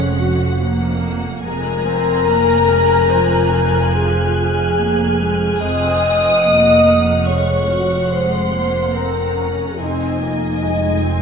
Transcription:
Already playing: F1 F2 G#3 C#4 C#5 F#5
0.19 F#4
0.60 A#3
1.44 F1 F2 G#3 A#4 G#5 A#5 F6 F#6
1.87 C4
2.28 A#3
2.71 G#3
3.10 F3 C5
3.94 G#4 G#5
4.78 A#3
5.20 G#3
5.61 F1 F2 C4 D#5 D#6
6.44 A#3 F#5
7.27 G#3 C#5 C#6
7.69 F#4
8.12 G#3 C5 C6
8.54 A#3
8.95 C4 A#4 A#5
9.37 C#4
9.77 F1 F2 C4 D#4 D#5 G#5
10.20 A#3
10.62 G#3 D#4 D#5
11.02 C4

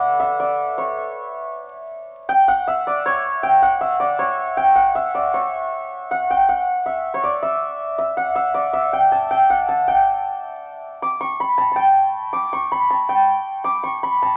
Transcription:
Already playing: A4 B4 D5 E5 F#5
0.20 E5
0.40 D5
0.78 C#5
2.29 G5
2.48 F#5
2.67 E5
2.87 D5
3.06 C#5
3.43 G5
3.62 F#5
3.81 E5
4.00 D5
4.19 C#5
4.57 G5
4.76 F#5
4.95 E5
5.15 D5
5.34 C#5
6.11 F#5
6.30 G5
6.49 F#5
6.86 E5
7.14 C#5
7.24 D5
7.43 E5
7.98 E5
8.17 F#5
8.35 E5
8.54 D5
8.73 E5
8.93 G5
9.12 A5
9.31 G5
9.50 F#5
9.69 A5
9.88 G5
11.02 D6
11.21 C#6
11.40 B5
11.58 A5
11.72 A5
11.76 G5
12.33 D6
12.53 C#6
12.72 B5
12.90 A5
13.09 G5
13.64 D6
13.83 C#6
14.03 B5
14.22 A5

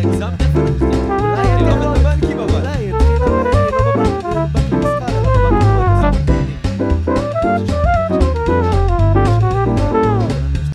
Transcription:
Already playing: G2
0.03 G3 C4 E4 F4 A4, ride
0.13 F2, kick, ride
0.39 D2, kick, snare, hi-hat pedal, ride
0.54 G3 C4 E4 F4 A4, ride
0.66 C2, kick, ride
0.81 G3 C4 E4 F4 A4
0.92 B1, kick, snare, hi-hat pedal, ride
1.09 G4, muted upright bass stroke
1.18 A#1 G#4, kick, ride
1.35 G4, snare
1.44 G#1, kick, snare, hi-hat pedal, ride
1.49 F4
1.59 G#3 C4 D4 E4 F4 A#4, ride
1.70 A#1 D4, kick, ride
1.95 D2, kick, snare, hi-hat pedal, ride
2.11 ride
2.22 D#2 G3 D4 D#4 F4 A#4, kick, ride
2.48 F2, kick, snare, hi-hat pedal, ride
2.64 ride
2.74 C2, kick, ride
2.92 A4
3.00 D2, kick, snare, hi-hat pedal, ride
3.04 A#4
3.16 B4, ride
3.25 E2 G3 A#3 D4 E4 A#4, kick, ride
3.30 C5
3.44 B4
3.52 G2 D5, kick, snare, hi-hat pedal, ride
3.68 C5, muted upright bass stroke, ride
3.79 A2, kick, ride
3.84 C#5
3.94 G3 B3 C#4 E4 A4
4.04 E2 G4, kick, snare, hi-hat pedal, ride
4.20 F4, ride
4.31 D2 E4, kick, ride
4.56 C2, kick, snare, hi-hat pedal, ride
4.71 F3 C4 D4 E4 A4
4.82 B1 D5, kick, ride
5.01 F4
5.08 A1 A4, kick, snare, hi-hat pedal, ride
5.24 C5, kick, ride
5.34 G1 B4, kick, ride
5.49 G3 B3 D4 F4 G#4
5.61 G#1 G4, kick, snare, hi-hat pedal, ride
5.79 F#4
5.86 G1 F4, floor tom
6.02 D4, floor tom
6.12 D2, snare, hi-hat pedal
6.27 G3 C4 D4 E4 B4, kick, crash
6.38 C2, kick
6.55 muted upright bass stroke
6.64 G2, kick, snare, hi-hat pedal, ride
6.79 G3 C4 D4 E4 B4
6.90 E2, kick, ride
7.07 G3 C4 D4 E4 B4 C5
7.16 A2 D5, kick, snare, hi-hat pedal, ride
7.31 E5, ride
7.42 G2 G3 A#3 D4 F4 A4 F5, kick, ride
7.59 A4
7.68 E2 D5, kick, snare, hi-hat pedal, ride
7.84 F5, kick, ride
7.94 F#2 E5, kick, ride
8.09 F#3 C4 C#4 E4 F#4 D#5
8.20 D#2 C5, kick, snare, hi-hat pedal, ride
8.34 A#4, ride
8.46 F2 G3 C4 D4 F4 A4 B4, kick, ride
8.62 A4, snare
8.72 F1 G4, kick, snare, hi-hat pedal, ride
8.88 F4, ride
8.99 G1 E4, kick, ride
9.14 G3 C4 D4 F4 G4 A4
9.24 A1 F4, kick, snare, hi-hat pedal, ride
9.40 F#4, ride
9.50 A#1 G4, kick, ride
9.66 G3 A#3 D4 E4 G4
9.76 G1 D4, kick, snare, hi-hat pedal, ride
9.90 G3 A#3 C#4 E4 A4, muted upright bass stroke
10.03 A1, kick, ride
10.19 snare
10.28 C#2, kick, snare, hi-hat pedal, ride
10.55 D2, kick, ride

